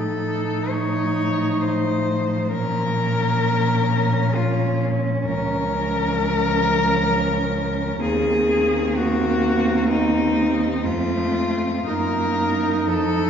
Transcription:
Already playing: A2 F3 D#4 A4
0.70 C#5
1.61 C5
2.51 A#2 C#4 A#4
4.35 F4
5.26 C#2 F3 A#4
8.02 D#2 A#3 C4 G#4
8.96 F#4
9.89 D#4
10.85 F2 A3 F4
11.87 F#2 A#3 D#4 A#4
12.86 F2 F3 A4

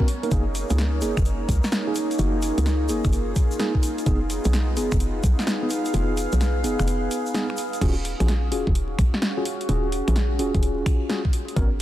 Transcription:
Already playing: C#4 A#4 C#5
0.08 A#3 D#4 G#4, open hi-hat
0.23 A#3 D#4 A#4, closed hi-hat
0.31 F#1 A#3 D#4 G#4, kick, closed hi-hat, shaker
0.55 open hi-hat, shaker
0.70 C#2 A#3 D#4 G#4, closed hi-hat, shaker
0.78 snare, closed hi-hat, shaker
1.02 F#1 A#3 D#4 G#4, open hi-hat, shaker
1.17 F#1, finger snap, kick, closed hi-hat, shaker
1.25 closed hi-hat, shaker
1.49 C#2, kick, open hi-hat, shaker
1.64 snare, shaker
1.72 snare, closed hi-hat, shaker
1.87 A#3 D#4 G#4
1.95 F4, open hi-hat, shaker
2.11 closed hi-hat, shaker
2.19 F#1 A#3 D#4 F#4, closed hi-hat, shaker
2.42 open hi-hat, shaker
2.58 C#2 A#3 D#4 G#4, closed hi-hat, shaker
2.66 snare, closed hi-hat, shaker
2.89 F#1 A#3 D#4 G#4, open hi-hat, shaker
3.04 F#1, finger snap, kick, closed hi-hat, shaker
3.12 closed hi-hat, shaker
3.36 kick, open hi-hat, shaker
3.51 shaker
3.59 A#3 D#4 G#4, snare, closed hi-hat, shaker
3.75 kick
3.83 open hi-hat, shaker
3.98 closed hi-hat, shaker
4.06 F1 B3 D#4 G#4, kick, closed hi-hat, shaker
4.17 G#4
4.30 open hi-hat, shaker
4.44 B1 B3 D#4 G#4, closed hi-hat, shaker
4.51 F5, snare, closed hi-hat, shaker
4.62 B4
4.77 F1 B3 D#4 G#4, open hi-hat, shaker
4.92 F1, finger snap, kick, closed hi-hat, shaker
5.00 closed hi-hat, shaker
5.24 B1, kick, open hi-hat, shaker
5.39 snare, shaker
5.47 snare, closed hi-hat, shaker
5.62 B3 D#4 G#4
5.70 open hi-hat, shaker
5.85 closed hi-hat, shaker
5.93 F1 B3 D#4 F4, closed hi-hat, shaker
6.17 open hi-hat, shaker
6.32 B1 B3 D#4 G#4, closed hi-hat, shaker
6.41 snare, closed hi-hat, shaker
6.64 F1 B3 D#4 G#4, open hi-hat, shaker
6.79 F1, finger snap, closed hi-hat, shaker
6.87 closed hi-hat, shaker
7.11 open hi-hat, shaker
7.26 shaker
7.35 B3 D#4 G#4, snare, closed hi-hat, shaker
7.50 finger snap
7.57 open hi-hat, shaker
7.73 closed hi-hat, shaker
7.81 D#1 C#4 F4 F#4 G#4, kick, closed hi-hat, crash
8.05 open hi-hat
8.19 A#1 C#4 F4 F#4 G#4, finger snap, closed hi-hat
8.28 snare, closed hi-hat
8.52 D#1 C#4 F4 F#4 G#4, open hi-hat
8.67 D#1, kick
8.75 closed hi-hat
8.99 A#1, finger snap, kick, open hi-hat
9.14 snare
9.22 snare, closed hi-hat
9.37 C#4 F4 F#4 G#4
9.45 open hi-hat
9.61 closed hi-hat
9.69 D#1 C#4 F4 F#4 G#4, closed hi-hat
9.92 open hi-hat
10.08 A#1 C#4 F4 F#4 G#4, finger snap, closed hi-hat
10.16 snare, closed hi-hat
10.39 D#1 C#4 F4 F#4 G#4, open hi-hat
10.55 D#1, kick, closed hi-hat
10.63 closed hi-hat
10.86 finger snap, kick, open hi-hat
11.09 C#4 F4 F#4 G#4, snare, closed hi-hat
11.25 kick
11.33 B3, open hi-hat
11.48 A#4, closed hi-hat
11.56 G#1 B3 C#4 F#4 A#4, kick, closed hi-hat
11.77 C#5

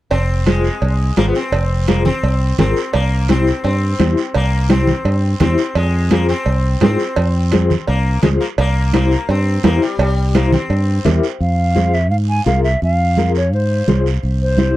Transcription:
0.11 F1 C4, cowbell, high conga, long guiro
0.46 G#3 F4 G#4 C5, cowbell, high conga, short guiro
0.64 short guiro
0.82 C2, cowbell, high conga, long guiro
1.17 G#1 A#3 F4 G#4 C5, cowbell, high conga, short guiro
1.28 B3
1.35 C4, short guiro
1.52 F1, cowbell, high conga, long guiro
1.88 A#3 F4 G#4 C5, cowbell, high conga, short guiro
2.05 C4, low conga, short guiro
2.23 C2, cowbell, high conga, long guiro
2.58 G#1 C4 F4 G#4 A#4, cowbell, high conga, low conga, short guiro
2.76 short guiro
2.93 C2 A#3, cowbell, high conga, long guiro
3.29 C4 E4 G4 C5, cowbell, high conga, short guiro
3.47 short guiro
3.64 G2 C4, cowbell, high conga, long guiro
3.99 E2 E4 G4 C5, cowbell, high conga, short guiro
4.17 short guiro
4.34 C2 A#3, cowbell, high conga, long guiro
4.69 C4 E4 G4 C5, cowbell, high conga, short guiro
4.87 low conga, short guiro
5.05 G2, cowbell, high conga, long guiro
5.40 E2 C4 E4 G4 C5, cowbell, high conga, low conga, short guiro
5.58 short guiro
5.75 F2 G#3, cowbell, high conga, long guiro
6.11 A#3 F4 G#4 C5, cowbell, high conga, short guiro
6.29 C4, short guiro
6.46 C2, cowbell, high conga, long guiro
6.81 G#2 C4 F4 G#4 C5, cowbell, high conga, low timbale, short guiro
6.99 short guiro
7.16 F2, cowbell, high conga, long guiro
7.52 F4 G#4 C5, cowbell, high conga, short guiro
7.70 low conga, short guiro
7.87 C2 A#3, cowbell, high conga, long guiro
8.22 C#2 G#3 F4 G#4 C5, cowbell, high conga, low conga, short guiro
8.40 A#3, short guiro
8.58 C2 A#3, cowbell, high conga, long guiro
8.93 A#3 E4 G4 C5, cowbell, high conga, short guiro
9.11 short guiro
9.29 G2 C4, cowbell, high conga, long guiro
9.64 E2 A#3 E4 G4 C5, cowbell, high conga, low timbale, short guiro
9.82 G3, short guiro
9.99 C2 G3, cowbell, high conga, long guiro
10.35 A#3 E4 G4 C5, cowbell, high conga, short guiro
10.53 C4, low conga, short guiro
10.70 G2, cowbell, high conga, long guiro
11.05 E2 E4 G4 A#4, cowbell, high conga, low conga, short guiro
11.24 short guiro
11.40 F2 F5, high conga, long guiro
11.76 F4 G#4 C5, high conga, short guiro
11.94 E5, short guiro
12.11 G#2 F5, high conga, long guiro
12.29 G#5
12.46 C2 F4 G#4 A#4 F5, high conga, short guiro
12.64 E5, short guiro
12.82 F2 F5, high conga, long guiro
13.17 F4 G#4 A#4, high conga, short guiro
13.35 C#5, short guiro
13.53 G#2 C5, high conga, long guiro
13.88 C2 F4 G#4 C5, high conga, low conga, short guiro
14.06 short guiro
14.23 C2, high conga, long guiro
14.42 C5
14.58 E4 G4 C5, high conga, short guiro

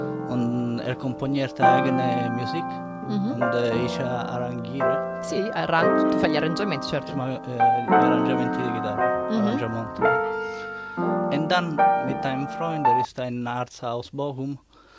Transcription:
Already playing: F1 D#3 G3 A3 D4 A4 C5 F5
1.29 muted upright bass stroke
1.61 A#1 F3 C5 D5 G5
1.65 G3 C4
1.72 D4
3.02 C2
3.38 A1 C5 D5 F5
3.71 F2 E3 A#3 D4
4.80 G4 C5 E5
5.47 muted upright bass stroke
5.79 A1 G3 A3 G4 C5 D#5
5.85 C4
5.89 D#4
7.60 G5
7.88 D2 F#3 A3 C4 A4 C5
7.92 D#4 F#5
8.98 F#4 C5 D#5
9.99 G1 A4 A#4
10.05 F5
10.97 F3
11.02 G3 A#3
11.09 D4
11.78 A#4 D5 G5
12.07 D2
12.85 A5

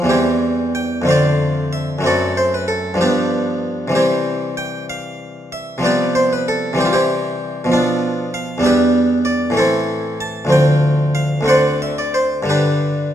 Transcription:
0.02 E2 E3 G3
0.09 C4 E4 G4
0.75 G5
1.02 F2 D3 A3
1.07 C4 C5 D5 F5
1.73 E5
1.99 F#2 F#3 A3
2.04 C4 F#4 A4 D5
2.37 C5
2.54 B4
2.68 A4
2.94 G2 F3 G3
3.01 B3 D4 G4
3.88 C3 E3 G3
3.95 C4 E4 G4
4.57 G5
4.90 F5
5.52 E5
5.78 C3 F3 G3
5.83 B3 G4 B4 D5
6.15 C5
6.33 B4
6.48 A4
6.73 C3 E3 G3
6.78 C4 G4
6.85 F4
6.93 C4 E4 G4
7.64 B2 F3
7.72 B3 D4 F4
8.34 F5
8.58 E2 G3 B3
8.63 D4 G4 B4 E5
9.25 D5
9.50 A2 E3 A3
9.57 C4 E4 A4
10.21 A5
10.45 D2 F3 A3
10.50 C4 G5
11.15 F5
11.41 D2 D3 A3
11.46 C4 C5 D5 F#5
11.82 E5
11.98 D5
12.14 C5
12.43 G2 D3 G3
12.49 D4 G4 B4

